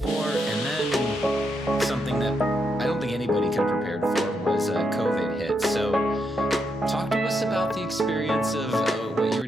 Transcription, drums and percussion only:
0.93 snare, clap
1.81 cross-stick, snare, clap
4.17 cross-stick, snare, clap
5.64 snare, clap
6.52 cross-stick, snare, clap
7.70 cross-stick
8.87 cross-stick, snare, clap
9.32 snare

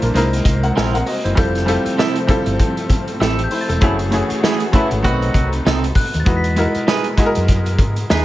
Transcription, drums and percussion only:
0.02 closed hi-hat
0.15 closed hi-hat
0.33 closed hi-hat
0.45 kick, closed hi-hat
0.63 closed hi-hat
0.77 snare
0.95 closed hi-hat
1.06 open hi-hat
1.26 closed hi-hat
1.37 kick, closed hi-hat
1.55 snare, closed hi-hat
1.68 closed hi-hat
1.86 closed hi-hat
1.99 snare
2.15 closed hi-hat
2.28 kick, closed hi-hat
2.46 closed hi-hat
2.59 kick, closed hi-hat
2.77 closed hi-hat
2.90 kick, closed hi-hat
3.08 closed hi-hat
3.22 snare
3.39 closed hi-hat
3.51 open hi-hat
3.69 closed hi-hat
3.81 kick, closed hi-hat
3.99 closed hi-hat
4.12 closed hi-hat
4.30 closed hi-hat
4.44 snare
4.60 closed hi-hat
4.73 kick, closed hi-hat
4.91 closed hi-hat
5.04 kick, closed hi-hat
5.22 closed hi-hat
5.34 kick, closed hi-hat
5.53 closed hi-hat
5.67 snare
5.84 closed hi-hat
5.95 kick, open hi-hat
6.14 closed hi-hat
6.26 kick, closed hi-hat
6.44 closed hi-hat
6.56 closed hi-hat
6.75 closed hi-hat
6.88 snare
7.04 closed hi-hat
7.18 kick, closed hi-hat
7.35 closed hi-hat
7.48 kick, closed hi-hat
7.66 closed hi-hat
7.79 kick, closed hi-hat
7.96 closed hi-hat
8.10 snare

